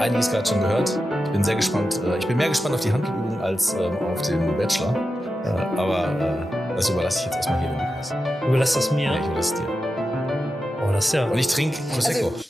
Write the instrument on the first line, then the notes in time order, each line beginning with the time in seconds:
grand piano
0.00 D5
0.14 B3 E5
0.32 D5
0.47 A3 C5
0.63 G3
0.79 F#3 B4
0.95 E3
1.11 D3 A4
1.44 G3
1.59 F#3
1.75 E3 C5
2.06 F#3 B4
2.22 A4
2.38 G3 G4
2.69 E3 B4
2.85 F#3
3.03 G3
3.67 A3 C5
3.75 D5
3.84 C5
3.92 D5
4.01 F#3 C5
4.09 D5
4.16 D3 C5
4.24 D5
4.31 E3 C5
4.41 D5
4.47 F#3 C5
4.63 G3
4.79 A3
4.95 B3 B4
5.26 A3
5.57 G3 D5
5.72 F#3
5.88 E3
6.03 D3
6.20 E3 E5
6.52 B2 D5
6.69 B4
6.84 C5
7.01 D5
7.16 E5
7.32 F#5
7.47 C3 G5
7.79 F#5
8.10 D3 E5
8.25 D5
8.42 E3 C5
8.57 B4
8.74 A3 C5
9.06 G3 A#4
9.20 G4
9.36 F3 A4
9.51 A#4
9.68 A2 C5
9.83 D5
9.97 A#2 E5
10.13 C3
10.28 D3 D5
10.45 A#2
10.62 C5
10.78 A#4
10.93 A4
11.09 G4
11.25 F3 A4
11.56 E3
11.74 D3
11.90 C3
12.23 A#2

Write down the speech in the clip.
einiges gerade schon gehört. Ich bin sehr gespannt. Äh, ich bin mehr gespannt auf die Handelübung als ähm, auf den Bachelor. Äh, aber äh, das überlasse ich jetzt erstmal hier dem Lukas. Du überlässt das mir. Ja, ich überlasse es dir. oh, das ist ja. Und ich trinke Prosecco. Also,